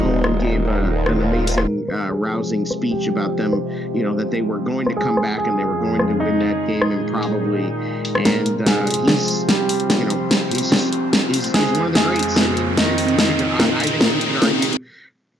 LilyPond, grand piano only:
\new Staff \with { instrumentName = "Grand piano" } { \time 4/4 \key f \minor \tempo 4 = 146 ees'1 | bes'8 r8 aes'2 g'4~ | g'1 | aes'8 r8 aes'2 ees'4~ |
ees'1 | <bes bes'>8 r8 <aes aes'>2 <g g'>4~ | <g g'>1 | <aes aes'>8 r8 <aes aes'>2 <ees ees'>4~ |
<ees ees'>1 | }